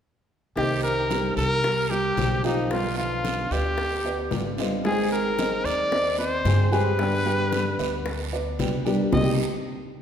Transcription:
0.55 upright bass C2, nylon-string guitar C3 D#3 A#3 C4 G4, grand piano D#3 D#4 D#5, trumpet G4, high bongo, long guiro
0.83 trumpet A#4, high bongo
1.11 grand piano G3 G4 A#4, high bongo, short guiro
1.37 upright bass C2, trumpet A#4, short guiro
1.64 grand piano G3 G4 A#4, muted nylon-string guitar stroke, high bongo, long guiro
1.91 grand piano G3 G4 A#4, trumpet G4, high bongo
2.17 upright bass B1, nylon-string guitar D#3 A#3 C4 G4, high bongo, low bongo, short guiro
2.43 nylon-string guitar D#3 A#3 C4 G4, grand piano F3 F4 F5, trumpet D#4, high bongo, short guiro
2.70 nylon-string guitar B2 D3 G3 B3 F4, trumpet F4, high bongo, long guiro
2.97 grand piano F3 F4 F5, trumpet F4, high bongo
3.25 high bongo, short guiro
3.51 upright bass D2, grand piano B3 B4 D5, trumpet G4, short guiro
3.78 muted nylon-string guitar stroke, high bongo, long guiro
4.05 grand piano B3 B4 D5, high bongo
4.31 upright bass G#1, nylon-string guitar D3 G3 B3 F4, high bongo, low bongo, short guiro
4.58 nylon-string guitar D3 G3 B3 F4, grand piano C4 C5 D#5, high bongo, short guiro
4.84 nylon-string guitar D#3 G#3 C4 G#4, grand piano G#3 G#4 G#5, trumpet G#4, high bongo, long guiro
5.12 trumpet A#4, high bongo
5.38 grand piano C4 C5 D#5, high bongo, short guiro
5.64 upright bass D#2, trumpet D5, short guiro
5.91 grand piano C4 C5 D#5, muted nylon-string guitar stroke, high bongo, long guiro
6.18 grand piano C4 D#5, trumpet C5, high bongo
6.45 upright bass G2, nylon-string guitar D#3 G#3 C4 G#4, high bongo, low bongo, short guiro
6.72 grand piano G3 G4 G5, nylon-string guitar G#3 C4 G#4, trumpet B4, high bongo, short guiro
6.99 nylon-string guitar D3 G3 B3 D4 G4, high bongo, long guiro
7.26 grand piano G3 G4 G5, high bongo
7.52 high bongo, short guiro
7.78 upright bass D2, grand piano B3 B4 D5, short guiro
8.05 muted nylon-string guitar stroke, high bongo, long guiro
8.32 grand piano B3 B4 D5, high bongo
8.59 upright bass C2, nylon-string guitar G3 B3 D4 G4, high bongo, low bongo, short guiro
8.85 grand piano G3 G4 A#4, nylon-string guitar G3 B3 D4 G4, high bongo, short guiro
9.12 upright bass C2, nylon-string guitar C3 D#3 A#3 C4 G4, grand piano C3 G3 A#3 C4 D#4 G4, trumpet D#5, low bongo, long guiro

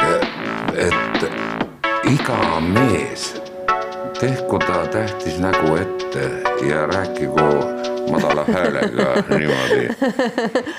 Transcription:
0.00 synth stab E4 A4 E5
0.12 closed hi-hat
0.22 kick, snare
0.35 fm bass A1
0.45 open hi-hat
0.58 closed hi-hat
0.68 kick, closed hi-hat
0.91 fm bass A1, synth stab E4 A4 C#5, open hi-hat
1.04 closed hi-hat
1.14 kick, snare, closed hi-hat
1.27 fm bass A1
1.38 open hi-hat
1.50 closed hi-hat
1.61 kick, closed hi-hat
1.84 synth stab E4 A4 C#5, open hi-hat
1.96 closed hi-hat
2.07 kick, snare, closed hi-hat
2.19 snare
2.30 fm bass A1, open hi-hat
2.42 snare, closed hi-hat
2.53 analog synth pad A3 F#4 C#5 F#5, impact, shaker
2.76 synth stab F#4 A4 C#5, shaker
2.89 shaker
3.00 shaker
3.23 shaker
3.35 shaker
3.46 shaker
3.68 synth stab F#4 A4 E5, shaker
3.81 shaker
3.92 shaker
4.15 shaker
4.27 shaker
4.38 shaker
4.61 synth stab F#4 A4 C#5, shaker
4.74 shaker
4.84 shaker
5.07 shaker
5.20 shaker
5.30 shaker
5.53 synth stab F#4 A4 C#5, shaker
5.66 shaker
5.76 shaker
6.00 shaker
6.12 shaker
6.22 analog synth pad B3 D5 F#5, shaker
6.45 synth stab F#4 B4 D5, shaker
6.58 shaker
6.69 shaker
6.92 shaker
7.04 shaker
7.15 shaker
7.37 synth stab F#4 B4 E5, shaker
7.51 shaker
7.61 shaker
7.84 shaker
7.97 shaker
8.07 shaker
8.30 synth stab F#4 B4 D5, shaker

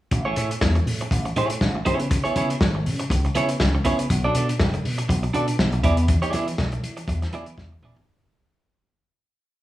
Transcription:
0.11 slap bass A1, muted clean electric guitar stroke, kick, closed hi-hat
0.25 clean electric guitar A3 E4 G#4 C#5
0.36 slap bass A2, clean electric guitar A3 E4 G#4 C#5, closed hi-hat
0.51 muted clean electric guitar stroke, closed hi-hat
0.61 slap bass E2, muted clean electric guitar stroke, kick, snare
0.75 muted clean electric guitar stroke, closed hi-hat
0.86 slap bass A2, open hi-hat
1.01 muted clean electric guitar stroke, closed hi-hat
1.11 slap bass A1, muted clean electric guitar stroke, kick, closed hi-hat
1.25 muted clean electric guitar stroke, closed hi-hat
1.36 slap bass A2, clean electric guitar A3 E4 G#4 C#5, closed hi-hat
1.50 muted clean electric guitar stroke, closed hi-hat
1.61 slap bass A1, muted clean electric guitar stroke, kick, snare
1.75 muted clean electric guitar stroke
1.85 slap bass C#3, clean electric guitar B3 E4 G#4 C#5, kick, closed hi-hat
2.00 muted clean electric guitar stroke, closed hi-hat
2.10 muted clean electric guitar stroke, kick, closed hi-hat
2.24 clean electric guitar B3 E4 G#4 C#5, closed hi-hat
2.36 slap bass C#3, clean electric guitar B3 E4 G#4 C#5, closed hi-hat
2.50 muted clean electric guitar stroke, closed hi-hat
2.60 slap bass G#1, muted clean electric guitar stroke, kick, snare
2.75 muted clean electric guitar stroke
2.86 slap bass C#3, open hi-hat
3.00 muted clean electric guitar stroke, closed hi-hat
3.10 slap bass C#2, muted clean electric guitar stroke, kick, closed hi-hat
3.25 muted clean electric guitar stroke, closed hi-hat
3.35 slap bass C#3, clean electric guitar B3 E4 G#4 C#5, closed hi-hat
3.49 muted clean electric guitar stroke, closed hi-hat
3.60 slap bass C#2, kick, snare
3.75 muted clean electric guitar stroke
3.85 slap bass C#3, clean electric guitar B3 E4 G#4 C#5, kick, closed hi-hat
3.99 muted clean electric guitar stroke, closed hi-hat
4.10 slap bass B1, muted clean electric guitar stroke, kick, closed hi-hat
4.24 clean electric guitar D4 F#4 A4 D5
4.35 slap bass B2, clean electric guitar D4 F#4 A4 D5, closed hi-hat
4.49 muted clean electric guitar stroke, closed hi-hat
4.60 slap bass F#1, muted clean electric guitar stroke, kick, snare
4.74 muted clean electric guitar stroke, closed hi-hat
4.85 slap bass B2, open hi-hat
4.98 muted clean electric guitar stroke, closed hi-hat
5.09 slap bass B1, muted clean electric guitar stroke, kick, closed hi-hat
5.23 muted clean electric guitar stroke, closed hi-hat
5.34 slap bass B2, clean electric guitar D4 F#4 A4 D5, closed hi-hat
5.48 muted clean electric guitar stroke, closed hi-hat
5.59 slap bass B1, muted clean electric guitar stroke, kick, snare
5.72 muted clean electric guitar stroke, closed hi-hat
5.84 slap bass E2, clean electric guitar B3 E4 G#4 D5, kick, closed hi-hat
5.97 muted clean electric guitar stroke, closed hi-hat
6.08 muted clean electric guitar stroke, kick, closed hi-hat
6.22 clean electric guitar B3 E4 G#4 D5, closed hi-hat
6.33 slap bass E3, clean electric guitar B3 E4 G#4 D5, closed hi-hat
6.47 muted clean electric guitar stroke, closed hi-hat
6.58 slap bass B1, muted clean electric guitar stroke, kick, snare
6.72 muted clean electric guitar stroke, closed hi-hat
6.83 slap bass E3, closed hi-hat
6.97 muted clean electric guitar stroke, closed hi-hat
7.08 slap bass E2, muted clean electric guitar stroke, kick, closed hi-hat
7.22 muted clean electric guitar stroke, snare, closed hi-hat
7.33 slap bass E3, clean electric guitar B3 E4 G#4 D5, closed hi-hat
7.46 muted clean electric guitar stroke, closed hi-hat
7.58 slap bass E2, muted clean electric guitar stroke, kick, snare
7.72 muted clean electric guitar stroke
7.82 slap bass E3, clean electric guitar B3 E4 G#4 D5, mid tom
7.96 muted clean electric guitar stroke, floor tom

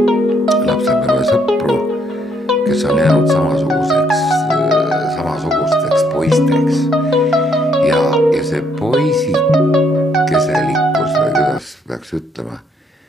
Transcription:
Already playing: synth keys G#3 B3 F#4
0.08 synth pluck A#4
0.48 synth pluck D#5
0.68 synth pluck B4
0.87 synth pluck E5
1.09 synth pluck D#5
1.28 synth pluck C#5
1.48 synth pluck G#4
1.69 synth pluck A#4
2.49 synth pluck B4
2.66 synth keys G#3 F#4
2.72 synth keys B4
2.90 synth pluck C#5
3.05 synth keys D#3
3.10 synth keys C#4, synth pluck D#5
3.15 synth keys F#4
3.30 synth pluck C#5
3.70 synth pluck F#5
3.90 synth pluck D#5
4.10 synth pluck G#5
4.31 synth pluck F#5
4.50 synth pluck E5
4.71 synth pluck D#5
4.91 synth pluck F#5
5.51 synth pluck E5
5.72 synth pluck D#5
5.91 synth pluck C#5
6.27 synth keys D#3
6.32 synth keys B3, synth pluck B4
6.37 synth keys C#4
6.52 synth pluck A#4
6.93 synth pluck D#5
7.13 synth pluck B4
7.33 synth pluck E5
7.53 synth pluck D#5
7.73 synth pluck C#5
7.92 synth pluck B4
8.13 synth pluck A#4
8.93 synth pluck B4
9.34 synth pluck C#5
9.49 synth keys D#3
9.54 synth keys C#4, synth pluck D#5
9.60 synth keys F#4
9.74 synth pluck C#5
10.14 synth pluck F#5
10.34 synth pluck D#5
10.55 synth pluck G#5
10.75 synth pluck F#5
10.95 synth pluck E5
11.15 synth pluck D#5
11.35 synth pluck F#5

